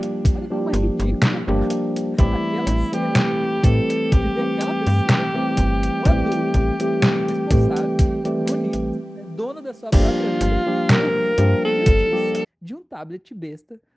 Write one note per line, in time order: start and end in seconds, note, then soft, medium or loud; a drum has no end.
0.00 0.44 F3 medium
0.00 0.45 G3 medium
0.00 0.45 A#3 medium
0.00 0.45 D4 medium
0.00 0.45 G4 medium
0.00 closed hi-hat soft
0.25 kick loud
0.25 closed hi-hat medium
0.50 1.41 F3 medium
0.50 1.41 G3 medium
0.50 1.41 A#3 medium
0.50 1.42 D4 medium
0.50 1.42 G4 medium
0.73 0.90 G1 loud
0.73 closed hi-hat medium
0.99 1.14 G1 loud
0.99 closed hi-hat soft
1.22 snare loud
1.22 closed hi-hat medium
1.47 1.62 G1 loud
1.47 2.13 F3 medium
1.47 2.13 G3 medium
1.47 2.13 A#3 medium
1.47 2.13 D4 medium
1.47 2.14 G4 medium
1.70 closed hi-hat medium
1.96 closed hi-hat soft
2.17 2.35 A1 loud
2.17 2.86 E3 medium
2.17 2.86 G3 medium
2.17 2.87 A3 medium
2.17 2.87 C4 medium
2.17 2.89 E4 loud
2.17 2.87 G4 medium
2.17 kick loud
2.17 closed hi-hat medium
2.67 2.83 A1 medium
2.67 closed hi-hat medium
2.92 3.58 E3 medium
2.92 3.58 G3 medium
2.92 3.58 A3 medium
2.92 3.59 C4 medium
2.92 3.59 G4 medium
2.92 3.66 G4 loud
2.92 closed hi-hat soft
3.15 snare loud
3.15 closed hi-hat medium
3.63 3.80 A2 medium
3.63 4.31 E3 medium
3.63 4.32 G3 medium
3.63 4.32 A3 medium
3.63 4.32 C4 medium
3.63 4.32 G4 medium
3.63 4.14 A4 loud
3.63 kick loud
3.63 closed hi-hat medium
3.90 closed hi-hat soft
4.12 4.29 A1 medium
4.12 8.96 G4 loud
4.12 kick loud
4.12 closed hi-hat medium
4.37 5.28 E3 medium
4.37 5.28 G3 medium
4.37 5.29 A3 medium
4.37 5.29 C4 medium
4.37 5.29 G4 medium
4.61 closed hi-hat medium
4.87 5.01 G2 medium
4.87 closed hi-hat soft
5.09 snare loud
5.09 closed hi-hat medium
5.34 6.00 E3 medium
5.34 6.00 G3 medium
5.34 6.00 A3 medium
5.34 6.00 C4 medium
5.34 6.01 G4 loud
5.57 5.89 G1 medium
5.57 kick medium
5.57 closed hi-hat medium
5.83 closed hi-hat medium
6.05 6.22 A1 loud
6.05 6.73 E3 medium
6.05 6.73 G3 medium
6.05 6.74 A3 medium
6.05 6.74 C4 medium
6.05 6.74 G4 medium
6.05 kick loud
6.05 closed hi-hat medium
6.32 closed hi-hat soft
6.54 6.71 A1 medium
6.54 kick medium
6.54 closed hi-hat medium
6.79 7.45 E3 medium
6.79 7.45 G3 medium
6.79 7.46 A3 medium
6.79 7.46 C4 medium
6.79 7.46 G4 medium
6.79 closed hi-hat medium
7.02 snare loud
7.02 closed hi-hat medium
7.29 closed hi-hat soft
7.50 7.67 A2 medium
7.50 8.18 E3 medium
7.50 8.19 G3 medium
7.50 8.19 A3 medium
7.50 8.19 C4 medium
7.50 8.19 G4 medium
7.50 kick loud
7.50 closed hi-hat medium
7.77 closed hi-hat medium
7.99 kick loud
7.99 closed hi-hat medium
8.24 8.95 E3 medium
8.24 8.96 G3 medium
8.24 8.96 A3 medium
8.24 8.96 C4 medium
8.24 8.96 G4 medium
8.24 closed hi-hat soft
8.47 closed hi-hat medium
8.73 8.92 A1 soft
8.73 closed hi-hat soft
9.92 10.09 G1 loud
9.92 10.60 F3 medium
9.92 10.61 G3 medium
9.92 10.61 A#3 medium
9.92 10.61 D4 medium
9.92 10.92 F4 loud
9.92 10.61 G4 medium
9.92 kick loud
9.92 closed hi-hat medium
9.92 crash loud
10.41 10.58 G1 medium
10.41 closed hi-hat medium
10.66 11.32 F3 medium
10.66 11.32 G3 medium
10.66 11.32 A#3 medium
10.66 11.33 D4 medium
10.66 11.33 G4 medium
10.89 11.64 A#4 loud
10.89 snare loud
10.89 closed hi-hat medium
11.37 11.54 G2 medium
11.37 12.06 F3 medium
11.37 12.06 G3 medium
11.37 12.06 A#3 medium
11.37 12.06 D4 medium
11.37 12.06 G4 medium
11.37 closed hi-hat medium
11.65 12.45 A4 loud
11.86 12.03 G1 medium
11.86 kick loud
11.86 closed hi-hat medium
12.11 12.45 F3 medium
12.11 12.45 G3 medium
12.11 12.45 A#3 medium
12.11 12.45 D4 medium
12.11 12.45 G4 medium
12.35 closed hi-hat medium